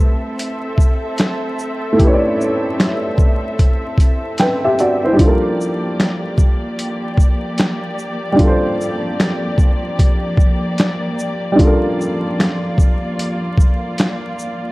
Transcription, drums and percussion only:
0.39 closed hi-hat
0.78 kick, shaker
1.18 finger snap, snare, closed hi-hat
1.59 shaker
1.99 kick, closed hi-hat
2.41 shaker
2.80 finger snap, snare, closed hi-hat
3.18 kick, shaker
3.59 kick, closed hi-hat
3.98 kick, closed hi-hat, shaker
4.38 finger snap, snare, closed hi-hat
4.79 closed hi-hat, shaker
5.19 kick, closed hi-hat
5.61 shaker
6.00 finger snap, snare, closed hi-hat
6.38 kick, shaker
6.79 closed hi-hat
7.17 kick, shaker
7.58 finger snap, snare, closed hi-hat
7.99 shaker
8.39 kick, closed hi-hat
8.81 shaker
9.20 finger snap, snare, closed hi-hat
9.58 kick, shaker
9.99 kick, closed hi-hat
10.37 kick, shaker
10.78 finger snap, snare, closed hi-hat
11.19 shaker
11.59 kick, closed hi-hat
12.01 shaker
12.40 finger snap, snare, closed hi-hat
12.78 kick, shaker
13.19 closed hi-hat
13.58 kick, shaker
13.98 finger snap, snare, closed hi-hat
14.39 shaker

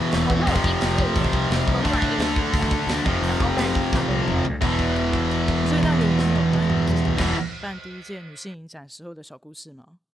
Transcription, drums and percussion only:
0.12 snare, open hi-hat
0.30 kick
0.47 kick, open hi-hat
0.56 kick
0.64 kick
0.81 snare, open hi-hat
0.98 kick
1.16 kick, open hi-hat
1.24 kick
1.33 kick
1.51 snare, open hi-hat
1.68 kick
1.85 kick, open hi-hat
1.93 kick
2.02 kick
2.19 snare, open hi-hat
2.36 kick
2.54 kick, open hi-hat
2.62 kick
2.71 kick
2.88 snare, open hi-hat
3.06 kick
3.23 open hi-hat
3.40 kick
3.58 snare, open hi-hat
3.75 kick
3.93 kick, snare
4.11 high tom
4.28 mid tom
4.45 floor tom
4.62 kick, crash
4.79 kick, crash
4.96 crash
5.13 kick, crash
5.31 crash
5.48 kick, crash
5.66 crash
5.83 kick, crash
6.01 crash
6.19 snare
6.36 high tom
6.53 high tom
6.70 mid tom
6.88 mid tom
7.05 floor tom
7.18 kick, snare, crash

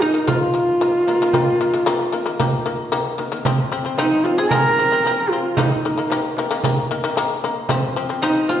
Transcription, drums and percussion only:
0.28 frame drum
0.69 frame drum
0.81 frame drum
1.07 frame drum
1.33 frame drum
1.61 frame drum
1.74 frame drum
1.87 frame drum
2.40 frame drum
2.79 frame drum
2.92 frame drum
3.19 frame drum
3.45 frame drum
3.72 frame drum
3.98 frame drum
4.24 frame drum
4.51 frame drum
4.77 frame drum
5.04 frame drum
5.31 frame drum
5.57 frame drum
5.83 frame drum
6.10 frame drum
6.37 frame drum
6.64 frame drum
6.91 frame drum
7.16 frame drum
7.43 frame drum
7.69 frame drum
7.95 frame drum
8.22 frame drum
8.48 frame drum

